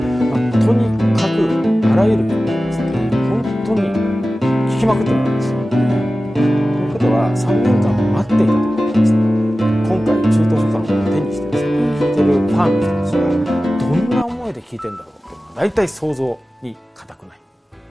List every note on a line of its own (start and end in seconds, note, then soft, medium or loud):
0.00 0.29 B2 medium
0.00 0.49 B2 medium
0.00 0.14 B3 medium
0.00 0.14 D4 medium
0.00 0.15 A4 medium
0.20 0.47 B3 medium
0.20 0.47 D4 soft
0.20 0.48 A4 medium
0.35 0.49 B2 medium
0.53 1.14 A2 medium
0.53 0.94 A2 medium
0.53 0.83 G3 medium
0.53 0.83 C4 medium
0.53 0.83 E4 medium
0.99 1.18 A2 medium
0.99 1.43 G3 medium
0.99 1.44 C4 medium
0.99 1.44 E4 medium
1.18 1.59 E3 medium
1.18 1.79 E3 medium
1.49 1.68 G3 medium
1.49 1.69 C4 medium
1.49 1.69 E4 medium
1.64 1.78 A3 medium
1.82 2.37 A2 medium
1.82 2.44 A2 medium
1.82 2.12 G3 medium
1.82 2.13 C4 medium
1.82 2.13 E4 medium
2.29 2.73 G3 medium
2.29 2.74 C4 medium
2.29 2.74 E4 medium
2.47 2.88 E3 medium
2.47 3.09 E3 medium
2.78 2.98 G3 soft
2.78 2.98 C4 soft
2.78 2.98 E4 medium
2.94 3.08 B2 medium
3.12 3.39 C3 medium
3.12 3.73 C3 medium
3.12 3.31 G3 medium
3.12 3.31 A3 soft
3.12 3.31 E4 medium
3.44 3.74 G3 medium
3.44 3.74 A3 medium
3.44 3.75 E4 medium
3.77 4.38 G2 medium
3.77 4.31 G3 medium
3.94 4.20 G3 medium
3.94 4.21 A3 medium
3.94 4.21 E4 medium
4.23 4.35 G3 medium
4.23 4.35 A3 medium
4.23 4.35 E4 medium
4.41 4.96 C3 medium
4.41 5.03 C3 medium
4.41 4.85 G3 medium
4.41 4.85 A3 medium
4.41 4.85 E4 medium
4.88 5.16 G3 medium
4.88 5.17 A3 medium
4.88 5.17 E4 medium
5.06 5.68 G2 soft
5.06 5.61 C3 loud
5.25 5.67 G3 medium
5.25 5.67 A3 medium
5.25 5.67 E4 medium
5.71 5.98 B2 medium
5.71 6.33 B2 medium
5.71 5.81 G3 medium
5.71 5.81 D4 medium
5.71 5.82 F4 medium
5.89 6.31 G3 medium
5.89 6.31 D4 medium
5.89 6.32 F4 medium
6.35 6.98 B2 medium
6.35 6.90 D3 medium
6.35 6.96 G3 medium
6.35 6.96 D4 medium
6.35 6.96 F4 medium
7.00 7.55 B2 loud
7.00 7.62 B2 medium
7.00 7.44 G3 medium
7.00 7.44 D4 medium
7.00 7.44 F4 medium
7.48 7.91 G3 medium
7.48 7.92 D4 medium
7.48 7.92 F4 medium
7.65 8.20 G#2 medium
7.65 8.27 B2 medium
7.98 8.18 G3 medium
7.98 8.18 D4 medium
7.98 8.18 F4 medium
8.29 8.57 A2 medium
8.29 8.91 A3 medium
8.29 8.41 D4 soft
8.29 8.41 F4 medium
8.29 8.41 C5 medium
8.47 8.74 D4 medium
8.47 8.74 F4 medium
8.47 8.74 C5 medium
8.77 8.89 D4 medium
8.77 8.89 F4 medium
8.77 8.89 C5 medium
8.94 9.49 A2 medium
8.94 9.56 A3 medium
8.94 9.54 D4 medium
8.94 9.55 F4 medium
8.94 9.55 C5 medium
9.59 10.14 A2 medium
9.59 10.21 A3 medium
9.59 10.03 D4 medium
9.59 10.03 F4 medium
9.59 10.03 C5 medium
10.06 10.50 D4 medium
10.06 10.50 F4 medium
10.06 10.50 C5 medium
10.24 10.79 A2 loud
10.24 10.86 A3 medium
10.56 10.85 D4 soft
10.56 10.85 F4 medium
10.56 10.86 C5 medium
10.88 11.16 G2 medium
10.88 11.50 G3 medium
10.88 10.98 D4 soft
10.88 10.98 F4 medium
10.88 10.99 B4 medium
11.05 11.48 D4 medium
11.05 11.48 F4 medium
11.05 11.49 B4 medium
11.52 12.08 D3 medium
11.52 12.15 D3 medium
11.52 11.84 D4 medium
11.52 11.84 F4 medium
11.52 11.84 B4 medium
12.00 12.12 D4 medium
12.00 12.12 F4 medium
12.00 12.12 B4 medium
12.17 12.45 G2 medium
12.17 12.79 G3 medium
12.17 12.61 D4 medium
12.17 12.61 F4 medium
12.17 12.61 B4 medium
12.48 12.78 A2 medium
12.65 13.09 D4 medium
12.65 13.09 F4 medium
12.65 13.09 B4 medium
12.81 13.11 G2 medium
12.81 13.44 D3 soft
13.13 13.43 F2 medium
13.13 13.35 D4 medium
13.13 13.35 F4 soft
13.13 13.35 B4 medium
13.46 13.74 F2 loud
13.46 14.08 F3 medium
13.46 13.57 A3 medium
13.46 13.57 C4 soft
13.46 13.57 E4 medium
13.64 13.91 A3 medium
13.64 13.91 C4 medium
13.64 13.91 E4 medium
13.93 14.05 A3 medium
13.93 14.06 C4 medium
13.93 14.06 E4 medium
14.11 14.22 C3 medium
14.11 14.22 A3 medium
14.11 14.22 C4 medium
14.11 14.22 E4 medium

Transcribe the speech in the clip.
まあ、とにかくあらゆる曲をですね、うん。本当に聴きまくってるわけですよ。うん。ということは3年間待っていたということはですね 今回宇宙図書館を手にしてですね、うん。聞いてるファンの人たちがどんな思いで聞いてんだろうっていうのは大体想像に難くない。